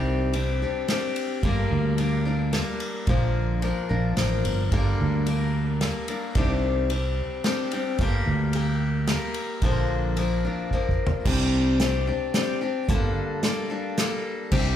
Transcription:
Already playing: fingered electric bass C2, steel-string acoustic guitar C3 D#3 G3 C4 D4 G4
0.33 steel-string acoustic guitar G3 C4 D4 G4, ride
0.62 steel-string acoustic guitar G3 C4 D4 G4
0.88 steel-string acoustic guitar G3 C4 D4 G4, snare, ride
1.16 ride
1.43 fingered electric bass G1, steel-string acoustic guitar G2 D3 G3 A#3 D4 A#4, kick, ride
1.71 fingered electric bass D2
1.98 steel-string acoustic guitar G3 A#3 D4 A#4, ride
2.25 steel-string acoustic guitar G3 A#3 D4 A#4
2.53 steel-string acoustic guitar G3 A#3 D4 A#4, snare, ride
2.80 ride
3.07 fingered electric bass A#1, steel-string acoustic guitar A#2 D3 F3 A#3 D4 A#4, kick, ride
3.62 steel-string acoustic guitar F3 A#3 D4 A#4, ride
3.89 fingered electric bass A#1, steel-string acoustic guitar F3 A#3 D4 A#4
4.17 fingered electric bass A1, steel-string acoustic guitar F3 A#3 D4 A#4, snare, ride
4.45 fingered electric bass G1, ride
4.72 fingered electric bass G1, steel-string acoustic guitar G2 D3 G3 A#3 D4 A#4, kick, ride
5.01 fingered electric bass D2
5.26 steel-string acoustic guitar G3 A#3 D4 A#4, ride
5.81 steel-string acoustic guitar G3 A#3 D4 A#4, snare, ride
6.08 steel-string acoustic guitar G3 A#3 D4 A#4, ride
6.35 fingered electric bass C2, steel-string acoustic guitar C3 D#3 G3 C4 D4 G4, kick, ride
6.90 steel-string acoustic guitar G3 C4 D4 G4, ride
7.44 steel-string acoustic guitar G3 C4 D4 G4, snare, ride
7.71 steel-string acoustic guitar G3 C4 D4 G4, ride
7.98 fingered electric bass G1, steel-string acoustic guitar G2 D3 G3 A#3 G4 A#4, kick, ride
8.26 fingered electric bass D2
8.53 steel-string acoustic guitar G3 A#3 G4 A#4, ride
9.07 steel-string acoustic guitar G3 A#3 G4 A#4, snare, ride
9.34 ride
9.62 fingered electric bass A#1, steel-string acoustic guitar A#2 D3 F3 A#3 D4 A#4, kick, ride
10.17 steel-string acoustic guitar F3 A#3 D4 A#4, ride
10.44 steel-string acoustic guitar F3 A#3 D4 A#4
10.71 steel-string acoustic guitar F3 A#3 D4 A#4, kick
10.89 kick
11.07 floor tom
11.25 fingered electric bass C2, steel-string acoustic guitar C3 G3 C4 D4 G4, kick, crash
11.80 steel-string acoustic guitar G3 C4 D4 G4, snare, closed hi-hat
12.07 steel-string acoustic guitar C4 D4 G4
12.34 steel-string acoustic guitar G3 C4 D4 G4, snare, closed hi-hat
12.61 steel-string acoustic guitar C4 D4 G4
12.89 fingered electric bass G1, steel-string acoustic guitar G2 D3 G3 A#3 D4 A4, kick, closed hi-hat
13.43 steel-string acoustic guitar G3 A#3 D4 A4, snare, closed hi-hat
13.70 steel-string acoustic guitar G3 A#3 D4 A4
13.98 steel-string acoustic guitar G3 A#3 D4 A4, snare, closed hi-hat
14.52 fingered electric bass C2, steel-string acoustic guitar C3 G3 C4 D4 G4, kick, crash

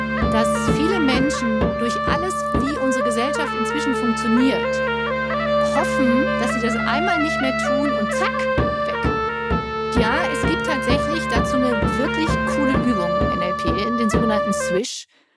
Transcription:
Already playing: viola da gamba D2, soft synth lead C5
0.00 bagpipes C5, shawm C5
0.18 soft synth lead D5, bagpipes D5 E5
0.22 shawm D5, frame drum
0.45 frame drum
0.55 bagpipes A#4, soft synth lead A#4
0.67 bagpipes A4, soft synth lead A4, shawm A4, frame drum
0.91 soft synth lead A#4, bagpipes A#4, shawm A#4, frame drum
1.12 soft synth lead C5, bagpipes C5 D5, frame drum
1.16 shawm C5
1.34 shawm C5, bagpipes D5, frame drum
1.38 bagpipes C5, soft synth lead C5
1.61 soft synth lead D5, bagpipes D5, shawm D5, frame drum
2.07 frame drum
2.54 frame drum
2.67 bagpipes E5
2.71 bagpipes D5
2.77 bagpipes C5, soft synth lead C5, shawm C5
3.01 viola da gamba D2, soft synth lead D5, bagpipes D5, shawm D5
3.35 bagpipes A#4, shawm A#4, soft synth lead A#4
3.44 shawm A4, bagpipes A4 C5, soft synth lead A4
3.70 bagpipes A#4, soft synth lead A#4
3.93 soft synth lead A4, shawm A4, bagpipes A4
4.17 shawm A4
4.37 bagpipes A#4 C5, soft synth lead A#4, shawm A#4
4.63 shawm C5, soft synth lead C5, bagpipes C5
4.87 shawm A#4, soft synth lead A#4, bagpipes A#4
5.06 shawm C5, soft synth lead C5, bagpipes D5
5.11 bagpipes C5
5.30 shawm D5, soft synth lead D5, bagpipes D5 E5
5.40 bagpipes E5
5.46 shawm D5, bagpipes D5, soft synth lead D5
5.76 shawm C5, soft synth lead C5, bagpipes C5 E5
6.26 shawm D5, soft synth lead D5
6.48 shawm E5, bagpipes E5, soft synth lead E5
6.71 shawm F5, soft synth lead F5, bagpipes F5
6.79 bagpipes E5
6.86 soft synth lead F5, shawm F5, bagpipes F5
7.18 shawm E5, soft synth lead E5, bagpipes E5
7.40 shawm E5, soft synth lead E5, bagpipes F#5
7.44 bagpipes E5
7.63 shawm D5, soft synth lead D5, bagpipes D5 F#5
7.85 shawm D5, bagpipes E5
7.89 bagpipes D5, soft synth lead D5
8.10 shawm C5, soft synth lead C5, bagpipes C5 E5
8.34 soft synth lead C5, bagpipes C5 D5
8.57 viola da gamba D2, soft synth lead D5, shawm D5, bagpipes D5, frame drum
8.81 frame drum
8.92 shawm A#4, soft synth lead A#4, bagpipes A#4
9.04 soft synth lead A4, shawm A4, bagpipes A4, frame drum
9.27 soft synth lead A#4, bagpipes A#4, frame drum
9.50 soft synth lead A4, shawm A4, bagpipes A4, frame drum
9.73 soft synth lead A4, frame drum
9.96 shawm A#4, soft synth lead A#4, bagpipes A#4, frame drum
10.04 shawm A4
10.11 shawm A#4, soft synth lead C5
10.17 bagpipes C5 D5, frame drum
10.29 soft synth lead A#4
10.43 soft synth lead A#4, shawm A#4, bagpipes A#4, frame drum
10.67 soft synth lead C5, shawm C5, bagpipes C5, frame drum
10.73 soft synth lead C5
10.78 soft synth lead C5
10.90 soft synth lead D5, shawm D5, bagpipes D5, frame drum
11.13 soft synth lead C5, shawm C5, bagpipes C5, frame drum
11.36 soft synth lead D5, shawm D5, bagpipes D5, frame drum
11.59 frame drum
11.72 shawm A#4, bagpipes A#4
11.82 soft synth lead A4, shawm A4, bagpipes A4, frame drum
12.04 shawm A#4, soft synth lead A#4, bagpipes A#4 C5, frame drum
12.27 shawm C5, soft synth lead C5, bagpipes C5 D5, frame drum
12.49 shawm C5, soft synth lead C5, bagpipes C5 D5, frame drum
12.68 soft synth lead E5
12.74 shawm D5, bagpipes D5, soft synth lead D5, frame drum
12.97 frame drum
13.21 frame drum
13.45 frame drum
13.67 frame drum
14.11 viola da gamba D2, soft synth lead D5, shawm D5, bagpipes D5 E5, frame drum
14.60 soft synth lead C5, shawm C5, bagpipes C5

